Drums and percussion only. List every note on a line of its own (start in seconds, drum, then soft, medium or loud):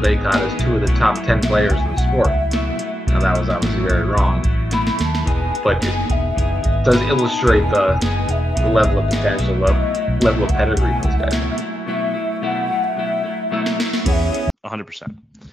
0.04 kick medium
0.04 closed hi-hat medium
0.32 snare medium
0.32 closed hi-hat medium
0.59 closed hi-hat medium
0.87 kick loud
0.87 closed hi-hat medium
1.16 closed hi-hat medium
1.42 snare medium
1.42 closed hi-hat medium
1.70 kick medium
1.70 closed hi-hat medium
1.98 kick medium
1.98 closed hi-hat loud
2.25 kick medium
2.25 closed hi-hat medium
2.51 snare medium
2.51 closed hi-hat medium
2.79 closed hi-hat medium
3.07 kick loud
3.07 closed hi-hat medium
3.21 closed hi-hat soft
3.35 closed hi-hat soft
3.50 snare soft
3.62 snare medium
3.62 closed hi-hat medium
3.90 kick medium
3.90 closed hi-hat medium
4.17 kick medium
4.17 closed hi-hat medium
4.44 kick medium
4.44 closed hi-hat medium
4.71 snare soft
4.71 closed hi-hat medium
4.87 snare medium
4.99 snare medium
4.99 closed hi-hat medium
5.15 snare medium
5.27 kick loud
5.27 closed hi-hat medium
5.55 closed hi-hat medium
5.82 snare loud
5.82 closed hi-hat medium
6.10 kick medium
6.10 closed hi-hat medium
6.37 kick medium
6.37 closed hi-hat medium
6.64 kick medium
6.64 closed hi-hat medium
6.92 snare medium
6.92 closed hi-hat medium
7.19 closed hi-hat medium
7.47 kick medium
7.47 closed hi-hat medium
7.75 closed hi-hat soft
8.01 snare loud
8.01 closed hi-hat medium
8.29 closed hi-hat medium
8.57 kick medium
8.57 closed hi-hat loud
8.83 kick medium
8.83 closed hi-hat medium
9.11 snare medium
9.11 closed hi-hat medium
9.39 closed hi-hat medium
9.67 kick loud
9.67 closed hi-hat medium
9.95 closed hi-hat medium
10.21 snare loud
10.21 closed hi-hat medium
10.49 kick medium
10.49 closed hi-hat medium
10.77 kick medium
10.77 closed hi-hat medium
11.03 kick medium
11.03 closed hi-hat medium
11.31 snare medium
11.31 closed hi-hat medium
11.58 closed hi-hat medium
13.66 snare medium
13.80 snare loud
13.93 snare medium
14.06 kick loud
14.06 closed hi-hat medium
14.06 crash medium
14.34 closed hi-hat medium